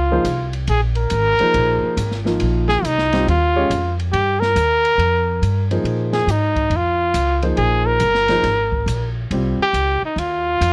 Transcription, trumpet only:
0, 0, Header, 1, 2, 480
1, 0, Start_track
1, 0, Tempo, 431655
1, 751, Time_signature, 4, 2, 24, 8
1, 11925, End_track
2, 0, Start_track
2, 0, Title_t, "Trumpet"
2, 0, Program_c, 0, 56
2, 0, Note_on_c, 0, 65, 80
2, 609, Note_off_c, 0, 65, 0
2, 766, Note_on_c, 0, 68, 92
2, 905, Note_off_c, 0, 68, 0
2, 1081, Note_on_c, 0, 70, 108
2, 2468, Note_off_c, 0, 70, 0
2, 2987, Note_on_c, 0, 68, 102
2, 3169, Note_on_c, 0, 63, 88
2, 3186, Note_off_c, 0, 68, 0
2, 3638, Note_off_c, 0, 63, 0
2, 3664, Note_on_c, 0, 65, 85
2, 4397, Note_off_c, 0, 65, 0
2, 4584, Note_on_c, 0, 67, 91
2, 4889, Note_on_c, 0, 70, 106
2, 4905, Note_off_c, 0, 67, 0
2, 6336, Note_off_c, 0, 70, 0
2, 6823, Note_on_c, 0, 68, 82
2, 7019, Note_on_c, 0, 63, 90
2, 7036, Note_off_c, 0, 68, 0
2, 7520, Note_on_c, 0, 65, 83
2, 7536, Note_off_c, 0, 63, 0
2, 8290, Note_off_c, 0, 65, 0
2, 8422, Note_on_c, 0, 68, 91
2, 8739, Note_on_c, 0, 70, 109
2, 8756, Note_off_c, 0, 68, 0
2, 10183, Note_off_c, 0, 70, 0
2, 10703, Note_on_c, 0, 67, 105
2, 11133, Note_off_c, 0, 67, 0
2, 11176, Note_on_c, 0, 63, 80
2, 11331, Note_on_c, 0, 65, 95
2, 11348, Note_off_c, 0, 63, 0
2, 11925, Note_off_c, 0, 65, 0
2, 11925, End_track
0, 0, End_of_file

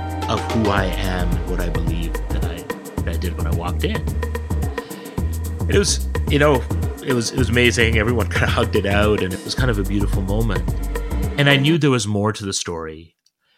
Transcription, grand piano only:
0, 0, Header, 1, 2, 480
1, 0, Start_track
1, 0, Key_signature, -2, "minor"
1, 0, Tempo, 550459
1, 674, Time_signature, 4, 2, 24, 8
1, 10248, End_track
2, 0, Start_track
2, 0, Title_t, "Grand piano"
2, 0, Program_c, 0, 0
2, 0, Control_c, 0, 64, 127
2, 0, Note_on_c, 0, 55, 74
2, 0, Note_on_c, 0, 60, 68
2, 0, Note_on_c, 0, 63, 68
2, 0, Note_on_c, 0, 65, 69
2, 0, Note_on_c, 0, 70, 82
2, 0, Note_on_c, 0, 79, 72
2, 178, Note_off_c, 0, 79, 0
2, 196, Note_on_c, 0, 81, 71
2, 327, Note_on_c, 0, 79, 64
2, 332, Note_off_c, 0, 70, 0
2, 332, Note_on_c, 0, 70, 53
2, 429, Note_off_c, 0, 79, 0
2, 432, Note_off_c, 0, 70, 0
2, 435, Note_on_c, 0, 75, 73
2, 440, Note_on_c, 0, 67, 63
2, 560, Note_off_c, 0, 75, 0
2, 563, Note_off_c, 0, 67, 0
2, 568, Note_on_c, 0, 72, 64
2, 573, Note_off_c, 0, 63, 0
2, 573, Note_on_c, 0, 63, 55
2, 631, Note_off_c, 0, 55, 0
2, 636, Note_off_c, 0, 60, 0
2, 641, Note_off_c, 0, 81, 0
2, 686, Control_c, 0, 64, 0
2, 695, Note_off_c, 0, 65, 0
2, 795, Note_off_c, 0, 72, 0
2, 798, Note_off_c, 0, 63, 0
2, 10248, End_track
0, 0, End_of_file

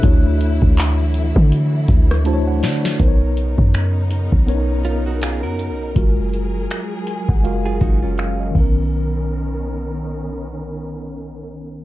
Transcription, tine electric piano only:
0, 0, Header, 1, 2, 480
1, 0, Start_track
1, 0, Tempo, 740741
1, 21, Time_signature, 4, 2, 24, 8
1, 7672, End_track
2, 0, Start_track
2, 0, Title_t, "Tine electric piano"
2, 0, Program_c, 0, 4
2, 0, Control_c, 0, 64, 127
2, 16, Note_on_c, 0, 57, 77
2, 19, Note_on_c, 0, 62, 72
2, 24, Note_on_c, 0, 64, 68
2, 27, Note_on_c, 0, 66, 73
2, 30, Control_c, 0, 64, 0
2, 31, Note_on_c, 0, 73, 88
2, 155, Control_c, 0, 64, 127
2, 910, Note_off_c, 0, 57, 0
2, 912, Note_off_c, 0, 62, 0
2, 914, Note_off_c, 0, 64, 0
2, 916, Note_off_c, 0, 66, 0
2, 918, Note_off_c, 0, 73, 0
2, 1456, Note_on_c, 0, 57, 92
2, 1460, Note_on_c, 0, 62, 89
2, 1464, Note_on_c, 0, 64, 83
2, 1464, Note_on_c, 0, 81, 78
2, 1468, Note_on_c, 0, 66, 88
2, 1473, Note_on_c, 0, 72, 83
2, 1514, Note_on_c, 0, 73, 107
2, 1516, Note_off_c, 0, 72, 0
2, 1592, Note_off_c, 0, 81, 0
2, 1603, Note_on_c, 0, 78, 80
2, 1696, Note_off_c, 0, 78, 0
2, 1705, Note_on_c, 0, 74, 73
2, 1905, Note_off_c, 0, 57, 0
2, 1906, Note_off_c, 0, 62, 0
2, 1909, Note_off_c, 0, 64, 0
2, 1910, Note_off_c, 0, 66, 0
2, 1927, Note_off_c, 0, 74, 0
2, 1934, Note_off_c, 0, 73, 0
2, 1937, Note_on_c, 0, 59, 84
2, 1942, Note_on_c, 0, 63, 77
2, 1948, Note_on_c, 0, 70, 76
2, 1950, Control_c, 0, 64, 0
2, 1953, Note_on_c, 0, 72, 79
2, 1995, Note_on_c, 0, 73, 99
2, 1996, Note_off_c, 0, 72, 0
2, 2058, Control_c, 0, 64, 127
2, 2831, Note_off_c, 0, 59, 0
2, 2834, Note_off_c, 0, 63, 0
2, 2836, Note_off_c, 0, 70, 0
2, 2860, Note_off_c, 0, 73, 0
2, 2895, Note_on_c, 0, 59, 87
2, 2900, Note_on_c, 0, 61, 62
2, 2906, Note_on_c, 0, 70, 81
2, 2911, Note_on_c, 0, 73, 92
2, 2942, Note_on_c, 0, 63, 80
2, 2950, Note_off_c, 0, 61, 0
2, 3790, Note_off_c, 0, 59, 0
2, 3795, Note_off_c, 0, 70, 0
2, 3798, Note_off_c, 0, 73, 0
2, 3813, Note_off_c, 0, 63, 0
2, 3856, Note_on_c, 0, 56, 87
2, 3861, Note_on_c, 0, 65, 76
2, 3866, Note_on_c, 0, 66, 79
2, 3871, Control_c, 0, 64, 0
2, 3872, Note_on_c, 0, 70, 89
2, 3993, Control_c, 0, 64, 127
2, 4583, Note_on_c, 0, 80, 70
2, 4712, Note_off_c, 0, 80, 0
2, 4724, Note_on_c, 0, 78, 70
2, 4750, Note_off_c, 0, 56, 0
2, 4753, Note_off_c, 0, 65, 0
2, 4755, Note_off_c, 0, 66, 0
2, 4758, Note_off_c, 0, 70, 0
2, 4816, Note_off_c, 0, 78, 0
2, 4816, Note_on_c, 0, 56, 83
2, 4821, Note_on_c, 0, 65, 78
2, 4824, Note_on_c, 0, 77, 70
2, 4826, Note_on_c, 0, 66, 76
2, 4832, Note_on_c, 0, 70, 93
2, 5277, Note_off_c, 0, 77, 0
2, 5304, Note_on_c, 0, 77, 70
2, 5432, Note_off_c, 0, 77, 0
2, 5443, Note_on_c, 0, 75, 68
2, 5512, Note_on_c, 0, 51, 73
2, 5533, Note_on_c, 0, 59, 66
2, 5536, Note_off_c, 0, 75, 0
2, 5539, Note_off_c, 0, 56, 0
2, 5541, Note_off_c, 0, 65, 0
2, 5544, Note_off_c, 0, 66, 0
2, 5547, Note_off_c, 0, 70, 0
2, 5550, Control_c, 0, 64, 0
2, 5555, Note_on_c, 0, 61, 68
2, 5576, Note_on_c, 0, 70, 85
2, 5640, Control_c, 0, 64, 127
2, 5789, Control_c, 0, 64, 0
2, 5916, Control_c, 0, 64, 127
2, 7672, Note_off_c, 0, 51, 0
2, 7672, Note_off_c, 0, 59, 0
2, 7672, Note_off_c, 0, 61, 0
2, 7672, Note_off_c, 0, 70, 0
2, 7672, End_track
0, 0, End_of_file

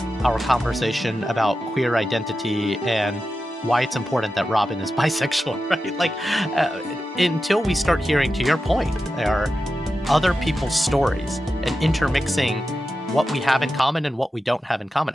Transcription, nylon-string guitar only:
0, 0, Header, 1, 2, 480
1, 0, Start_track
1, 0, Key_signature, 1, "minor"
1, 0, Tempo, 402685
1, 1438, Time_signature, 4, 2, 24, 8
1, 16445, End_track
2, 0, Start_track
2, 0, Title_t, "Nylon-string guitar"
2, 0, Program_c, 0, 24
2, 0, Note_on_c, 0, 64, 80
2, 449, Note_off_c, 0, 64, 0
2, 476, Note_on_c, 0, 62, 79
2, 815, Note_off_c, 0, 62, 0
2, 837, Note_on_c, 0, 59, 85
2, 930, Note_off_c, 0, 59, 0
2, 959, Note_on_c, 0, 62, 84
2, 1410, Note_off_c, 0, 62, 0
2, 1440, Note_on_c, 0, 67, 94
2, 1624, Note_off_c, 0, 67, 0
2, 1677, Note_on_c, 0, 62, 77
2, 1862, Note_off_c, 0, 62, 0
2, 1919, Note_on_c, 0, 64, 88
2, 2370, Note_off_c, 0, 64, 0
2, 2398, Note_on_c, 0, 62, 92
2, 2736, Note_off_c, 0, 62, 0
2, 2758, Note_on_c, 0, 64, 76
2, 3096, Note_off_c, 0, 64, 0
2, 3116, Note_on_c, 0, 62, 81
2, 3302, Note_off_c, 0, 62, 0
2, 3356, Note_on_c, 0, 67, 107
2, 3542, Note_off_c, 0, 67, 0
2, 3596, Note_on_c, 0, 62, 87
2, 3782, Note_off_c, 0, 62, 0
2, 3836, Note_on_c, 0, 64, 91
2, 4288, Note_off_c, 0, 64, 0
2, 4318, Note_on_c, 0, 62, 79
2, 4657, Note_off_c, 0, 62, 0
2, 4680, Note_on_c, 0, 59, 77
2, 4772, Note_off_c, 0, 59, 0
2, 4799, Note_on_c, 0, 62, 79
2, 5250, Note_off_c, 0, 62, 0
2, 5276, Note_on_c, 0, 66, 97
2, 5462, Note_off_c, 0, 66, 0
2, 5517, Note_on_c, 0, 62, 77
2, 5702, Note_off_c, 0, 62, 0
2, 5759, Note_on_c, 0, 64, 93
2, 6210, Note_off_c, 0, 64, 0
2, 6238, Note_on_c, 0, 62, 85
2, 6576, Note_off_c, 0, 62, 0
2, 6599, Note_on_c, 0, 64, 83
2, 6937, Note_off_c, 0, 64, 0
2, 6960, Note_on_c, 0, 62, 85
2, 7144, Note_off_c, 0, 62, 0
2, 7197, Note_on_c, 0, 66, 115
2, 7382, Note_off_c, 0, 66, 0
2, 7438, Note_on_c, 0, 62, 84
2, 7623, Note_off_c, 0, 62, 0
2, 7679, Note_on_c, 0, 64, 81
2, 8130, Note_off_c, 0, 64, 0
2, 8159, Note_on_c, 0, 62, 82
2, 8497, Note_off_c, 0, 62, 0
2, 8519, Note_on_c, 0, 59, 87
2, 8611, Note_off_c, 0, 59, 0
2, 8639, Note_on_c, 0, 62, 83
2, 9090, Note_off_c, 0, 62, 0
2, 9119, Note_on_c, 0, 67, 94
2, 9304, Note_off_c, 0, 67, 0
2, 9359, Note_on_c, 0, 62, 82
2, 9544, Note_off_c, 0, 62, 0
2, 9600, Note_on_c, 0, 64, 85
2, 10050, Note_off_c, 0, 64, 0
2, 10078, Note_on_c, 0, 62, 94
2, 10417, Note_off_c, 0, 62, 0
2, 10438, Note_on_c, 0, 64, 78
2, 10776, Note_off_c, 0, 64, 0
2, 10797, Note_on_c, 0, 62, 77
2, 10982, Note_off_c, 0, 62, 0
2, 11037, Note_on_c, 0, 67, 107
2, 11222, Note_off_c, 0, 67, 0
2, 11279, Note_on_c, 0, 62, 91
2, 11464, Note_off_c, 0, 62, 0
2, 11515, Note_on_c, 0, 64, 88
2, 11968, Note_off_c, 0, 64, 0
2, 11998, Note_on_c, 0, 62, 83
2, 12336, Note_off_c, 0, 62, 0
2, 12359, Note_on_c, 0, 59, 78
2, 12451, Note_off_c, 0, 59, 0
2, 12479, Note_on_c, 0, 62, 78
2, 12930, Note_off_c, 0, 62, 0
2, 12957, Note_on_c, 0, 66, 96
2, 13143, Note_off_c, 0, 66, 0
2, 13199, Note_on_c, 0, 62, 80
2, 13384, Note_off_c, 0, 62, 0
2, 13441, Note_on_c, 0, 64, 91
2, 13891, Note_off_c, 0, 64, 0
2, 13919, Note_on_c, 0, 62, 87
2, 14257, Note_off_c, 0, 62, 0
2, 14279, Note_on_c, 0, 64, 83
2, 14617, Note_off_c, 0, 64, 0
2, 14640, Note_on_c, 0, 62, 88
2, 14824, Note_off_c, 0, 62, 0
2, 14878, Note_on_c, 0, 66, 117
2, 15063, Note_off_c, 0, 66, 0
2, 15118, Note_on_c, 0, 62, 83
2, 15303, Note_off_c, 0, 62, 0
2, 15360, Note_on_c, 0, 64, 83
2, 15810, Note_off_c, 0, 64, 0
2, 15839, Note_on_c, 0, 62, 80
2, 16177, Note_off_c, 0, 62, 0
2, 16199, Note_on_c, 0, 59, 84
2, 16291, Note_off_c, 0, 59, 0
2, 16320, Note_on_c, 0, 62, 81
2, 16445, Note_off_c, 0, 62, 0
2, 16445, End_track
0, 0, End_of_file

